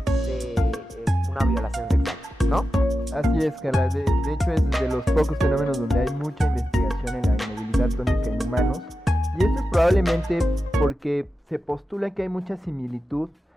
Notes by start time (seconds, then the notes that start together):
0.07 A#1 A#3 C#4 F4 A#4 C#5, kick, crash, high woodblock, shaker
0.24 shaker
0.40 closed hi-hat, cabasa, shaker
0.57 A#1 A#3 C#4 F4 A#4 F5, kick, high woodblock, shaker
0.73 cross-stick, shaker
0.90 shaker
1.07 F2 G#5, closed hi-hat, cabasa, high woodblock, shaker
1.24 shaker
1.40 A#1 A#3 C#4 F4 A#4 A#5, kick, shaker
1.57 cross-stick, high woodblock, shaker
1.74 F5, closed hi-hat, cabasa, shaker
1.90 C#2 A#3 C#4 F4 A#4, kick, shaker
2.07 cross-stick, clap, shaker
2.24 high woodblock, shaker
2.40 G#1 A#3 C#4 F4 A#4, cross-stick, closed hi-hat, cabasa, shaker
2.57 shaker
2.74 A#1 A#3 C#4 F4 A#4 C#5, kick, high woodblock, shaker
2.90 shaker
3.07 closed hi-hat, cabasa, shaker
3.24 A#1 A#3 C#4 F4 A#4 F5, high woodblock, shaker
3.40 shaker
3.57 shaker
3.74 F2 G#5, cross-stick, closed hi-hat, cabasa, high woodblock, shaker
3.91 shaker
4.07 A#1 A#3 C#4 F4 A#4 A#5, kick, shaker
4.24 high woodblock, shaker
4.40 F5, kick, closed hi-hat, cabasa, shaker
4.57 C2 A#3 C#4 F4 A#4, kick, shaker
4.74 D#5, cross-stick, clap, shaker
4.91 high woodblock, shaker
5.07 A#1 A#3 C#4 F4 A#4 C#5, closed hi-hat, cabasa, shaker
5.24 shaker
5.40 F#1 A#3 C#4 F#4 A#4 C#5, kick, high woodblock, shaker
5.57 shaker
5.74 closed hi-hat, cabasa, shaker
5.90 F#1 A#3 C#4 F#4 A#4 F5, kick, high woodblock, shaker
6.07 cross-stick, shaker
6.24 shaker
6.40 C#2 F#5, closed hi-hat, cabasa, high woodblock, shaker
6.57 shaker
6.73 F#1 A#3 C#4 F#4 A#4 A#5, kick, shaker
6.90 cross-stick, high woodblock, shaker
7.07 F#5, closed hi-hat, cabasa, shaker
7.24 A#1 A#3 C#4 F#4 A#4, kick, shaker
7.41 cross-stick, clap, shaker
7.57 high woodblock, shaker
7.73 F#1 A#3 C#4 F#4 A#4, cross-stick, closed hi-hat, cabasa, shaker
7.91 shaker
8.07 G#1 C4 D#4 G#4 A#4 D#5, kick, high woodblock, shaker
8.24 shaker
8.40 cross-stick, closed hi-hat, cabasa, shaker
8.57 G#1 C4 D#4 G#4 A#4 F#5, high woodblock, shaker
8.74 shaker
8.91 shaker
9.07 D#2 G#5, cross-stick, closed hi-hat, cabasa, high woodblock, shaker
9.24 shaker
9.40 G#1 C4 D#4 G#4 A#4 A#5, kick, shaker
9.57 high woodblock, shaker
9.74 F5, kick, closed hi-hat, cabasa, shaker
9.90 A#1 C4 D#4 G#4 A#4, kick, shaker
10.07 D#5, cross-stick, clap, shaker
10.24 high woodblock, shaker
10.40 G#1 C4 D#4 G#4 A#4 C5, closed hi-hat, cabasa, shaker
10.57 shaker
10.73 A#1 A#3 C#4 F4 A#4 C#5, high woodblock, shaker